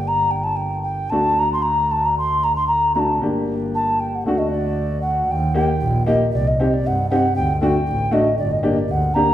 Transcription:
Already playing: G1 A#3 D4 G4
0.08 A#5
0.31 G5
0.43 A5
0.57 G5
0.83 G5
1.10 D2 A3 D4 F#4 A5
1.39 A#5
1.53 C6
1.62 A#5
1.91 A5
2.05 A#5
2.18 C6
2.44 A#5
2.56 C6
2.67 A#5
2.95 A3 D4 F#4 A#5
2.99 A5
3.21 G1 A#3 D4 G4
3.75 A5
4.00 G5
4.15 F#5
4.25 D2 A3 D4 F#4 F#5
4.38 D#5
4.51 D5
5.02 F#5
5.29 D#2 G5
5.54 A#3 D#4 G4 G5
5.81 A#1
6.06 A#3 D#4 G4 D#5
6.33 C2 D5
6.47 D#5
6.60 C4 D#4 G4
6.73 D5
6.85 G2 F#5
7.10 C4 D#4 G4 F#5
7.36 D2 G5
7.61 A3 D4 F#4 G5
7.88 A1
8.11 A3 D4 F#4 D#5
8.39 G1 D5
8.51 D#5
8.63 A#3 D4 G4
8.78 D5
8.90 D2 F#5
9.14 A#3 D4 G4 A#5

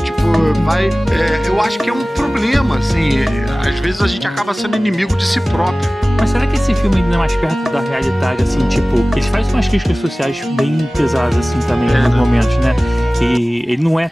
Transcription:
Already playing: F3 G#4
0.18 G#1 G#3, cabasa
0.34 A#2, snare, cabasa
0.55 C#3
0.69 F3 C#5, cabasa
0.91 G#3, cabasa
1.05 A#2 A#4, kick, cabasa
1.28 C#3
1.43 F3, cabasa
1.64 G#3, cabasa
1.79 A#2 A#4, snare, cabasa
2.00 C#3
2.16 C#2 F3, cabasa
2.37 G#3, cabasa
2.40 cabasa
2.42 cabasa
2.49 cabasa
2.51 G#1 A#2 A#4, kick, cabasa
2.54 cabasa
2.74 C#3
2.89 F3, kick, cabasa
3.10 G#3, cabasa
3.26 A#2 G#4, snare, cabasa
3.47 C#3, snare
3.63 F3, kick, cabasa
3.84 G#3
4.00 A#2 F#5, kick, cabasa
4.20 C#3
4.37 F#3, cabasa
4.57 A#3, cabasa
4.73 A#2, snare, cabasa
4.94 C#3
5.09 F#2 F#3 A#4, cabasa
5.30 G#3, cabasa
5.46 A#2 G#4, kick, cabasa
5.66 C#3
5.82 F#3, kick, cabasa
6.02 F#1 A#3, cabasa
6.19 A#2, snare, cabasa
6.40 C#3
6.55 F#3 C#5, cabasa
6.76 G#3, cabasa
6.87 B4
6.92 A#2 A#4, kick, cabasa
7.13 C#3
7.29 F#3, cabasa
7.50 A#3, cabasa
7.65 A#2 A#4, snare, cabasa
7.86 C#3
8.01 F#2 F#3, cabasa
8.23 G#3, cabasa
8.39 F#1 A#2 A#4, kick, cabasa
8.60 C#3
8.75 F#3, kick, cabasa
8.96 A#3, cabasa
9.12 A#2 G#4, snare, cabasa
9.33 C#3, snare
9.49 F#3, cabasa
9.69 G#3, cabasa
9.85 A#2, kick, cabasa
10.06 D#3
10.22 F3, cabasa
10.42 A#3, cabasa
10.59 A#2, snare, cabasa
10.79 D#3
10.94 D#2 F3 A#4, cabasa
11.16 F#3, cabasa
11.32 A#2 G#4, kick, cabasa
11.52 D#3
11.61 cabasa
11.68 F3, kick
11.88 A#1 A#3, cabasa
12.04 A#2, snare, cabasa
12.25 D#3
12.41 F3 C#5, cabasa
12.62 F#3, cabasa
12.72 B4
12.78 A#2 A#4, kick, cabasa
12.98 D#3
13.14 F3, cabasa

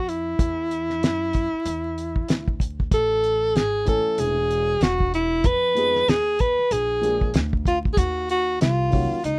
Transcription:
Already playing: F2 F#4
0.09 E4, closed hi-hat
0.39 E2, kick, closed hi-hat
0.71 closed hi-hat
0.90 snare
1.02 F#2, snare, closed hi-hat
1.33 kick, closed hi-hat
1.53 muted upright bass stroke
1.65 E2, closed hi-hat
1.98 closed hi-hat
2.16 kick
2.28 D2, snare, closed hi-hat
2.48 kick
2.60 kick, closed hi-hat
2.80 kick
2.92 A1 A4, kick, closed hi-hat
3.24 closed hi-hat
3.55 G#1 G#4, snare, closed hi-hat
3.85 E3 A3 C#4 A4 G#5, kick, closed hi-hat
4.06 muted upright bass stroke
4.18 E1 G#4, closed hi-hat
4.51 closed hi-hat
4.81 E1 F#4, snare, closed hi-hat
5.00 kick
5.14 E4, closed hi-hat
5.44 F2 B4, kick, closed hi-hat
5.75 F3 G#3 B3 D#4 G#4, closed hi-hat
5.95 snare
6.08 D#2 G#4, snare, closed hi-hat
6.39 B4, kick, closed hi-hat
6.58 muted upright bass stroke
6.71 A#1 G#4, closed hi-hat
7.01 F3 G#3 A#3 D4 G#4, closed hi-hat
7.21 kick
7.34 D2, snare, closed hi-hat
7.53 kick
7.65 F4, kick, closed hi-hat
7.85 kick
7.93 G#4, kick
7.97 D#2 F#4, closed hi-hat
8.29 F#4, closed hi-hat
8.61 C2 F4, snare, closed hi-hat
8.90 D#3 F#3 A#3 C#4 F#4, kick, open hi-hat
9.23 C#2 D#4, closed hi-hat

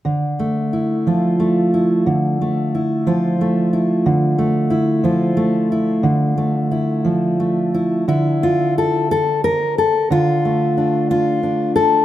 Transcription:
0.05 D3
0.39 A3
0.73 E4
1.07 F3 F4
1.40 A3
1.74 E4
2.06 D3
2.41 A3
2.75 E4
3.07 F3 F4
3.41 A3
3.73 E4
4.06 D3
4.38 A3
4.70 E4
5.04 F3 F4
5.37 A3
5.72 E4
6.03 D3
6.37 A3
6.71 E4
7.05 F3
7.40 A3
7.74 E4
8.08 D3 E4
8.43 F4
8.78 A4
9.11 A4
9.44 A#4
9.78 A4
10.10 D3 F4
10.45 A3
10.77 D4
11.11 F4
11.43 D4
11.76 A4

